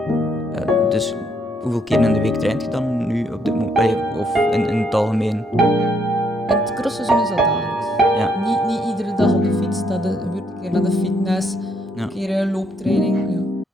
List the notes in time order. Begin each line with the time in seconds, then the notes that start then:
Already playing: D#2 D#3 G3 C#4 G4 D#5
0.06 D#3 A#3
0.68 F4 C#5
1.91 D#2 D#3 C#4 G4 D#5
3.45 A#3 D#4
3.76 A#4 G5
4.35 G#4 F5
5.52 A#2 F3
5.59 G#3 D4 A#4 G5
6.49 D5 G#5
7.09 D5 A#5
7.38 D5 G#5
7.99 A#4 G5
9.19 G2 F3 G#3
9.23 B3
10.72 F3 G3
12.86 C3
12.90 G3 A#3
12.96 D#4